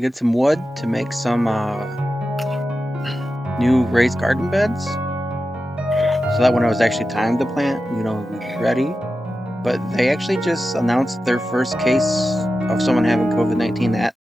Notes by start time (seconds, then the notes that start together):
0.52 C#3
0.77 A#3
1.01 C#4
1.25 F#4
1.48 A#4
1.74 F#4
1.98 C#3
2.21 G#3
2.46 B3
2.70 C#4
2.94 F4
3.20 C#4
3.45 F#2
3.69 C#3
3.93 A#3
4.16 C#4
4.40 F#4
4.63 C#4
4.86 F#4 C#5
5.08 C#4
5.31 C#3
5.54 A#3
5.77 C#3 D#5
5.99 A#3
6.22 G#2 F5
6.46 F3
6.68 G#3
6.92 B3
7.15 C#4 A#4
7.38 B3
7.61 C#4 B4
7.85 B3
8.08 F3
8.32 G#3
8.55 F3 C#5
8.78 G#3
9.01 A#2
9.25 F#3
9.46 A#3
9.68 C#4
9.91 F#4
10.14 C#4
10.35 F#4 A#4
10.59 C#4
10.81 F#3
11.03 A#3
11.26 F#3 C#5
11.49 A#3
11.71 D#2 D#5
11.94 A#2
12.16 F#3
12.38 A#3
12.60 D#4 F#4
12.83 A#3
13.07 D#4 G#4
13.31 A#3
13.55 A#2
13.80 F#3